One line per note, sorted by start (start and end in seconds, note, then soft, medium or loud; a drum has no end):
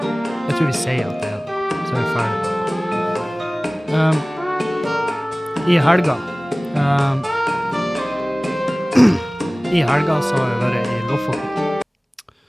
0.00 0.92 A#1 medium
0.00 0.26 G3 medium
0.00 0.31 A#3 medium
0.00 0.26 A#3 medium
0.00 0.26 D4 medium
0.00 0.25 G4 medium
0.00 0.25 A#4 medium
0.00 high bongo soft
0.00 high conga medium
0.00 maracas soft
0.25 0.72 F3 medium
0.25 0.73 A#3 medium
0.25 0.73 C4 medium
0.25 0.74 C4 medium
0.25 0.74 F4 medium
0.25 high bongo medium
0.25 high conga soft
0.25 maracas medium
0.29 0.51 C4 medium
0.50 0.65 F4 medium
0.50 high bongo soft
0.50 high conga soft
0.50 maracas medium
0.73 1.21 F3 medium
0.73 1.22 A#3 medium
0.73 1.22 C4 medium
0.73 1.22 F4 medium
0.73 0.98 A#4 medium
0.73 high bongo medium
0.73 high conga medium
0.73 claves medium
0.73 maracas medium
0.97 1.67 D#2 medium
0.97 1.45 D#5 medium
0.97 high bongo soft
0.97 high conga medium
0.97 maracas soft
1.22 muted steel-string acoustic guitar stroke medium
1.22 high bongo medium
1.22 high conga soft
1.22 claves medium
1.22 maracas medium
1.47 1.93 G4 medium
1.47 1.97 G4 medium
1.47 high conga soft
1.70 2.85 F2 loud
1.70 1.94 D#3 soft
1.70 1.94 A#3 medium
1.70 1.95 D#4 medium
1.70 1.94 G4 soft
1.70 high bongo medium
1.70 low bongo medium
1.70 high conga medium
1.70 maracas medium
1.95 2.19 A#3 medium
1.95 2.19 D#4 medium
1.95 2.18 G4 medium
1.95 2.23 A#4 loud
1.95 2.42 F5 medium
1.95 high bongo soft
1.95 high conga medium
1.95 maracas soft
2.18 2.66 F3 medium
2.18 2.66 G3 medium
2.18 2.66 C4 medium
2.18 2.66 F4 medium
2.18 2.68 A4 medium
2.18 high bongo medium
2.18 high conga soft
2.18 claves medium
2.18 maracas medium
2.44 2.90 C5 medium
2.44 high bongo soft
2.44 high conga soft
2.44 maracas medium
2.67 3.14 F3 medium
2.67 3.14 G3 medium
2.67 3.15 C4 medium
2.67 3.15 F4 medium
2.67 3.19 A4 medium
2.67 high bongo medium
2.67 high conga medium
2.67 maracas medium
2.91 3.60 A1 medium
2.91 3.15 D#5 medium
2.91 high bongo soft
2.91 high conga soft
2.91 low conga medium
2.91 claves medium
2.91 maracas soft
3.15 3.64 F4 medium
3.15 3.38 C5 medium
3.15 muted steel-string acoustic guitar stroke medium
3.15 high bongo medium
3.15 high conga soft
3.15 low conga medium
3.15 maracas medium
3.40 3.86 D#4 medium
3.40 high conga soft
3.64 4.77 D2 loud
3.64 3.87 D#3 soft
3.64 3.87 A3 medium
3.64 3.87 C4 medium
3.64 high bongo medium
3.64 low bongo medium
3.64 high conga soft
3.64 claves medium
3.64 maracas medium
3.88 4.11 A3 medium
3.88 4.11 C4 medium
3.88 4.11 A4 medium
3.88 high bongo soft
3.88 high conga medium
3.88 maracas soft
4.12 4.59 D3 medium
4.12 4.59 A3 medium
4.12 4.58 D4 medium
4.12 4.60 D4 medium
4.12 4.60 F#4 medium
4.12 high bongo medium
4.12 high conga soft
4.12 maracas medium
4.36 4.81 F#4 medium
4.36 high bongo soft
4.36 high conga soft
4.60 5.07 D3 medium
4.60 5.07 A3 medium
4.60 5.07 D4 medium
4.60 5.08 F#4 medium
4.60 4.83 A4 medium
4.60 high bongo medium
4.60 high conga medium
4.60 claves medium
4.60 maracas medium
4.83 5.52 A1 medium
4.83 5.13 A#4 loud
4.83 5.30 D5 medium
4.83 high bongo soft
4.83 high conga medium
4.83 maracas soft
5.08 5.57 A4 medium
5.08 muted steel-string acoustic guitar stroke medium
5.08 high bongo medium
5.08 high conga soft
5.08 claves medium
5.08 maracas medium
5.31 5.78 F#4 medium
5.31 high conga soft
5.31 maracas medium
5.56 6.69 F1 loud
5.56 5.79 D3 soft
5.56 5.79 A3 soft
5.56 5.80 D4 medium
5.56 5.80 F#4 soft
5.56 6.08 A4 medium
5.56 high bongo medium
5.56 low bongo medium
5.56 high conga medium
5.56 maracas medium
5.80 6.04 A3 medium
5.80 6.04 D4 medium
5.80 6.03 F#4 medium
5.80 6.27 F5 medium
5.80 high bongo soft
5.80 high conga medium
5.80 maracas soft
6.04 6.50 F3 medium
6.04 6.51 A#3 medium
6.04 6.51 C4 medium
6.04 6.52 F4 medium
6.04 6.53 F4 medium
6.04 high bongo medium
6.04 high conga soft
6.04 claves medium
6.04 maracas medium
6.27 6.74 C5 medium
6.27 high bongo soft
6.27 high conga soft
6.51 6.98 F3 medium
6.51 6.98 A#3 medium
6.51 6.99 C4 medium
6.51 6.99 F4 medium
6.51 high bongo medium
6.51 high conga medium
6.51 maracas medium
6.76 7.44 G1 medium
6.76 6.99 F5 medium
6.76 high bongo soft
6.76 high conga soft
6.76 low conga medium
6.76 claves medium
6.76 maracas soft
6.99 7.23 D5 medium
6.99 muted steel-string acoustic guitar stroke medium
6.99 high bongo medium
6.99 high conga soft
6.99 low conga medium
6.99 maracas medium
7.23 7.71 F4 medium
7.23 7.69 A#4 loud
7.23 high conga soft
7.23 maracas medium
7.47 8.62 C2 loud
7.47 7.71 F3 soft
7.47 7.71 A#3 soft
7.47 7.71 D4 medium
7.47 7.70 G4 medium
7.47 high bongo medium
7.47 low bongo medium
7.47 high conga soft
7.47 claves medium
7.47 maracas medium
7.71 7.96 F3 medium
7.71 7.96 A#3 medium
7.71 7.96 D4 medium
7.71 7.95 G4 medium
7.71 7.95 C5 medium
7.71 8.00 D5 loud
7.71 high bongo soft
7.71 high conga medium
7.71 maracas soft
7.95 8.42 C3 medium
7.95 8.43 D#3 medium
7.95 8.43 G3 medium
7.95 8.44 C4 medium
7.95 8.43 D#4 medium
7.95 8.44 G4 medium
7.95 8.46 C5 medium
7.95 high bongo medium
7.95 high conga soft
7.95 maracas medium
8.20 high bongo soft
8.20 high conga soft
8.43 8.91 C3 medium
8.43 8.92 D#3 medium
8.43 8.92 G3 medium
8.43 8.92 C4 medium
8.43 8.92 G4 medium
8.43 8.68 C5 medium
8.43 8.97 C5 medium
8.43 high bongo medium
8.43 high conga medium
8.43 claves medium
8.43 maracas medium
8.68 9.37 F2 medium
8.68 9.15 F5 medium
8.68 high bongo soft
8.68 high conga loud
8.68 maracas soft
8.92 9.42 A#4 medium
8.92 muted steel-string acoustic guitar stroke medium
8.92 high bongo medium
8.92 high conga soft
8.92 claves medium
8.92 maracas medium
9.16 9.63 A#4 medium
9.16 high conga soft
9.40 10.54 G2 medium
9.40 9.64 F3 soft
9.40 9.64 A#3 soft
9.40 9.64 C4 medium
9.40 9.63 F4 medium
9.40 high bongo medium
9.40 low bongo medium
9.40 high conga medium
9.40 maracas medium
9.64 9.88 A#3 medium
9.64 9.88 C4 medium
9.64 9.88 F4 medium
9.64 10.11 F5 medium
9.64 high bongo soft
9.64 high conga medium
9.64 maracas soft
9.88 10.35 G3 medium
9.88 10.36 B3 medium
9.88 10.36 F4 medium
9.88 10.13 A4 medium
9.88 high bongo medium
9.88 high conga soft
9.88 claves medium
9.88 maracas medium
10.12 10.63 B4 medium
10.12 10.59 D5 medium
10.12 high bongo soft
10.12 high conga soft
10.36 10.84 G3 medium
10.36 10.84 B3 medium
10.36 10.85 F4 medium
10.36 high bongo medium
10.36 high conga loud
10.36 maracas medium
10.61 11.29 C2 loud
10.61 10.86 C5 loud
10.61 10.84 D#5 medium
10.61 high bongo soft
10.61 high conga soft
10.61 low conga medium
10.61 claves medium
10.61 maracas soft
10.84 11.08 C5 medium
10.84 11.37 C5 medium
10.84 muted steel-string acoustic guitar stroke medium
10.84 high bongo medium
10.84 high conga soft
10.84 low conga medium
10.84 maracas medium
11.08 11.55 D#4 medium
11.08 high conga soft
11.32 11.82 D2 loud
11.32 11.56 D#3 soft
11.32 11.56 G3 soft
11.32 11.55 D4 medium
11.32 11.55 G4 medium
11.32 11.82 G4 medium
11.32 high bongo medium
11.32 low bongo medium
11.32 high conga soft
11.32 claves medium
11.32 maracas medium
11.56 11.79 D#3 medium
11.56 11.80 G3 medium
11.56 11.79 D4 medium
11.56 11.80 G4 medium
11.56 11.81 A4 medium
11.56 high bongo soft
11.56 high conga medium
11.56 maracas soft